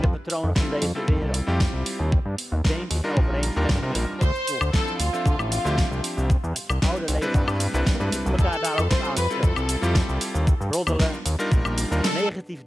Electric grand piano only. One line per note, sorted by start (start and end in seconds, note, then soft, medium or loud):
0.55 0.80 G3 medium
0.55 0.80 C4 medium
0.55 0.80 E4 medium
0.55 0.80 F4 medium
0.55 0.80 A4 medium
0.95 1.44 G3 medium
0.95 1.44 C4 medium
0.95 1.44 E4 medium
0.95 1.45 F4 medium
0.95 1.45 A4 medium
1.47 2.10 G3 medium
1.47 2.11 C4 medium
1.47 2.11 E4 medium
1.47 2.11 F4 medium
1.47 2.11 G4 loud
2.64 2.80 G3 medium
2.64 2.80 D4 medium
2.64 2.80 D#4 medium
2.64 2.80 F4 medium
2.64 2.80 A#4 medium
3.04 3.53 G3 medium
3.04 3.53 D4 medium
3.04 3.53 D#4 medium
3.04 3.53 F4 medium
3.04 3.53 A#4 loud
3.56 3.78 G3 medium
3.56 3.78 D4 medium
3.56 3.79 D#4 medium
3.56 3.79 F4 medium
3.56 3.79 A#4 loud
3.82 4.20 G3 medium
3.82 4.20 D4 medium
3.82 4.20 D#4 medium
3.82 4.20 F4 medium
3.82 4.20 A#4 medium
4.73 4.97 F3 medium
4.73 4.98 C4 medium
4.73 4.98 D4 medium
4.73 4.98 E4 medium
4.73 4.98 A4 loud
5.13 5.62 F3 medium
5.13 5.62 C4 medium
5.13 5.62 D4 medium
5.13 5.62 A4 medium
5.13 5.62 E5 medium
5.65 6.28 F3 medium
5.65 6.28 C4 medium
5.65 6.29 D4 medium
5.65 6.29 G4 loud
5.65 6.29 E5 medium
6.82 6.97 G3 medium
6.82 6.97 C4 medium
6.82 6.98 D4 medium
6.82 6.98 E4 medium
6.82 6.98 B4 medium
7.21 7.70 G3 medium
7.21 7.71 C4 medium
7.21 7.71 D4 medium
7.21 7.71 E4 medium
7.21 7.71 B4 loud
7.74 7.96 G3 medium
7.74 7.96 C4 medium
7.74 7.96 D4 medium
7.74 7.96 E4 medium
7.74 7.96 B4 loud
8.00 8.37 G3 medium
8.00 8.37 C4 medium
8.00 8.37 D4 medium
8.00 8.37 E4 medium
8.00 8.38 B4 medium
8.90 9.15 G3 medium
8.90 9.15 C4 medium
8.90 9.15 E4 medium
8.90 9.15 F4 medium
8.90 9.15 A4 loud
9.30 9.79 G3 medium
9.30 9.79 C4 medium
9.30 9.79 E4 medium
9.30 9.79 F4 medium
9.30 9.79 A4 medium
9.81 10.45 G3 medium
9.81 10.46 C4 medium
9.81 10.46 E4 medium
9.81 10.46 F4 medium
9.81 10.46 G4 loud
10.99 11.15 G3 medium
10.99 11.15 D4 medium
10.99 11.15 D#4 medium
10.99 11.15 F4 medium
10.99 11.15 A#4 medium
11.39 11.88 G3 loud
11.39 11.88 D4 medium
11.39 11.88 D#4 medium
11.39 11.88 F4 medium
11.39 11.88 A#4 loud
11.91 12.06 G3 medium
11.91 12.06 D4 medium
11.91 12.06 D#4 medium
11.91 12.06 F4 medium
11.91 12.06 A#4 loud